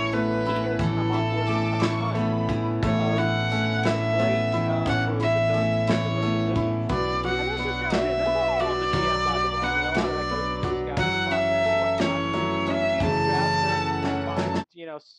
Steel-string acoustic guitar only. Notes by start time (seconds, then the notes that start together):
Already playing: E3 C#4
0.13 B3
0.46 E3
0.81 E3
1.14 E3
1.48 C#4
1.82 E3
2.15 B3
2.49 E3
2.84 E3
3.18 E3
3.52 C#4
3.86 E3
4.19 B3
4.54 E3
4.87 E3
5.20 E3
5.54 C#4
5.88 E3
6.23 B3
6.56 E3
6.89 F#3
7.24 F#3
7.58 D4
7.92 F#3
8.60 F#3
8.94 F#3
9.28 F#3
9.62 D4
9.95 F#3
10.64 F#3
10.97 E3
11.31 E3
11.66 C#4
12.00 E3
12.34 A3
12.67 E3
13.01 E3
13.35 E3
13.69 C#4
14.03 E3
14.37 A3